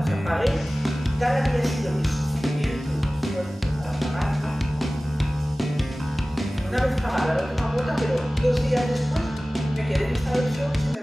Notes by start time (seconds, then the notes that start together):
0.07 G2, mid tom
0.27 floor tom
0.47 D2, kick, crash
0.67 D2, open hi-hat
0.85 D2, snare, open hi-hat
1.05 D2, kick, open hi-hat
1.25 D2, open hi-hat
1.45 D2, kick, open hi-hat
1.65 D2, snare, open hi-hat
1.85 D2, open hi-hat
2.04 D2, kick, open hi-hat
2.24 open hi-hat
2.35 snare
2.44 D3, snare, open hi-hat
2.64 C3, kick, open hi-hat
2.84 D2, open hi-hat
3.03 D2, kick, open hi-hat
3.23 G2, snare, open hi-hat
3.43 open hi-hat
3.63 D2, kick, open hi-hat
3.83 D2, open hi-hat
3.92 snare
4.02 D2, snare, open hi-hat
4.21 D2, kick, open hi-hat
4.32 snare
4.40 D2, open hi-hat
4.61 D2, kick, open hi-hat
4.81 D2, snare, open hi-hat
5.00 D2, open hi-hat
5.20 D2, kick, open hi-hat
5.40 open hi-hat
5.60 D3, snare, open hi-hat
5.79 C3, kick, open hi-hat
5.90 snare
5.99 D2, open hi-hat
6.18 D2, kick, open hi-hat
6.37 G2, snare, open hi-hat
6.58 kick
6.78 D2, kick, ride
6.98 D2, kick, ride
7.08 snare
7.18 D2, snare, ride
7.39 D2, ride
7.58 D2, kick, ride
7.78 D2, ride
7.98 D2, snare, ride
8.17 D2, ride
8.37 D2, kick, ride
8.57 D2, kick, ride
8.77 D2, snare, ride
8.96 D2, ride
9.16 D2, kick, ride
9.37 D2, ride
9.55 D2, snare, ride
9.76 D2, ride
9.95 D2, kick, ride
10.15 D2, kick, ride
10.25 snare
10.35 D2, snare, ride
10.54 D2, ride
10.74 D2, kick, ride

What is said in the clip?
o sea, pagué, tal había sido mi sufrimiento y mi esfuerzo para pagarlo, que una vez pagada la última cuota, pero dos días después me quedé en estado de shock, se me